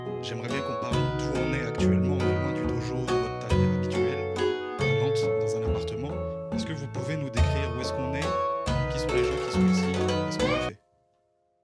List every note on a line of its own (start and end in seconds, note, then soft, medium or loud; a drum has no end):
0.00 0.45 B2 medium
0.00 0.44 G#3 medium
0.00 0.51 D#5 medium
0.05 0.48 B3 soft
0.05 0.47 E4 soft
0.05 0.48 G#4 soft
0.48 0.88 E3 medium
0.48 0.83 B3 soft
0.48 0.83 E4 soft
0.48 0.84 G#4 soft
0.48 0.93 C#5 medium
0.91 1.52 B1 medium
0.91 1.75 B2 medium
0.91 1.32 D#3 medium
0.91 1.32 B4 medium
0.91 darbuka dum medium
1.33 2.17 D#3 medium
1.33 2.03 B3 soft
1.33 2.03 D#4 soft
1.33 2.03 F#4 medium
1.33 2.24 A4 medium
1.33 darbuka tek medium
1.78 2.38 F#2 medium
1.78 2.61 F#3 medium
1.78 darbuka tek medium
2.00 darbuka tek soft
2.20 3.02 D#3 medium
2.20 2.90 B3 medium
2.20 2.90 D#4 soft
2.20 2.91 F#4 medium
2.20 3.03 B4 medium
2.20 darbuka tek medium
2.63 3.24 B1 medium
2.63 3.47 B2 medium
2.63 darbuka tek medium
3.07 3.47 F#3 medium
3.07 3.76 B3 soft
3.07 3.76 D#4 soft
3.07 3.76 F#4 soft
3.07 3.50 D#5 medium
3.07 darbuka tek medium
3.49 4.40 F#2 medium
3.49 3.90 D#3 medium
3.49 4.34 F#3 medium
3.49 3.90 B4 medium
3.49 darbuka dum medium
3.72 darbuka tek soft
3.92 4.33 C#3 medium
3.92 4.35 B3 soft
3.92 4.35 D#4 soft
3.92 4.36 F#4 medium
3.92 4.38 A4 medium
3.92 darbuka tek medium
4.36 4.76 B3 medium
4.36 4.71 B3 soft
4.36 4.71 D#4 soft
4.36 4.71 F#4 medium
4.36 4.80 G#4 medium
4.36 darbuka tek medium
4.79 5.39 A1 medium
4.79 7.33 C#3 medium
4.79 5.63 A3 medium
4.79 7.46 A4 medium
4.79 darbuka dum medium
5.22 5.91 E4 soft
5.22 5.92 A4 soft
5.22 5.92 C#5 soft
5.22 darbuka tek medium
5.66 6.26 E2 loud
5.66 6.50 E3 medium
5.66 darbuka tek medium
5.88 darbuka tek soft
6.09 6.78 E4 soft
6.09 6.79 A4 soft
6.09 6.79 C#5 medium
6.09 darbuka tek medium
6.52 7.12 A1 medium
6.52 7.35 A3 medium
6.52 darbuka tek medium
6.95 7.64 E4 soft
6.95 7.65 A4 soft
6.95 7.64 C#5 soft
6.95 darbuka tek medium
7.37 8.28 E2 loud
7.37 8.22 E3 medium
7.37 8.19 A3 medium
7.37 8.19 D#5 medium
7.37 darbuka dum medium
7.60 darbuka tek soft
7.80 8.23 E4 soft
7.80 8.23 A4 soft
7.80 8.24 C#5 medium
7.80 darbuka tek medium
8.22 8.64 E3 medium
8.22 8.58 E4 soft
8.22 8.59 A4 soft
8.22 8.67 C#5 medium
8.22 8.59 C#5 soft
8.22 darbuka tek medium
8.66 9.27 B1 medium
8.66 9.07 D#3 medium
8.66 9.11 B3 medium
8.66 9.07 B4 medium
8.66 darbuka dum medium
9.09 9.16 C#3 medium
9.09 9.79 F#4 soft
9.09 9.16 A4 medium
9.09 9.80 B4 soft
9.09 9.80 D#5 soft
9.09 darbuka tek medium
9.17 9.24 C#3 soft
9.17 9.22 A4 medium
9.24 9.31 C#3 medium
9.24 9.30 A4 medium
9.31 9.39 C#3 soft
9.31 9.36 A4 medium
9.37 9.44 C#3 medium
9.37 9.45 A4 medium
9.45 9.52 C#3 soft
9.45 9.53 A4 medium
9.53 10.13 F#2 medium
9.53 9.59 C#3 soft
9.53 10.37 F#3 medium
9.53 9.60 A4 medium
9.53 darbuka tek medium
9.60 9.68 C#3 soft
9.60 9.67 A4 medium
9.68 9.76 C#3 medium
9.68 9.75 A4 medium
9.77 9.83 C#3 soft
9.77 9.82 A4 medium
9.83 9.91 C#3 medium
9.83 9.90 A4 medium
9.94 10.03 D#3 medium
9.94 10.65 F#4 medium
9.94 10.00 B4 medium
9.94 10.66 B4 soft
9.94 darbuka tek medium
9.98 10.08 C#5 medium
9.98 10.66 D#5 medium
10.03 10.09 E3 soft
10.08 10.37 D#3 medium
10.08 10.39 B4 medium
10.39 10.69 B1 medium
10.39 10.69 F#3 medium
10.39 10.69 B3 medium
10.39 10.69 D#5 loud
10.39 darbuka tek medium